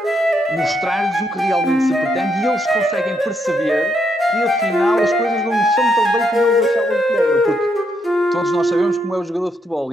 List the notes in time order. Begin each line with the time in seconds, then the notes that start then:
0.05 E5
0.33 D5
0.45 E5
0.58 F#5
0.85 G5
1.13 G#5
1.38 G5
1.65 C4
1.92 D#5
2.06 F5
2.17 G5
2.43 F5
2.67 D#5
2.81 D5
2.94 C5 C#5
3.20 C#5
3.44 C5
3.57 C#5
3.69 D#5
3.95 E5
4.20 F5
4.47 G5
4.60 E5
4.71 F4
4.98 D#5
5.12 F5
5.24 G5
5.50 G#5
5.77 A#5
6.05 G#5
6.20 F5
6.34 A#4
6.63 C#5
6.91 C5
7.18 A#4
7.45 G#4
7.75 G4
8.04 F4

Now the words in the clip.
mostrar-lhes o que realmente se pretende e eles conseguem perceber que afinal as coisas não são tão bem como eles achavam que eram. Porque todos nós sabemos como é o jogador de futebol.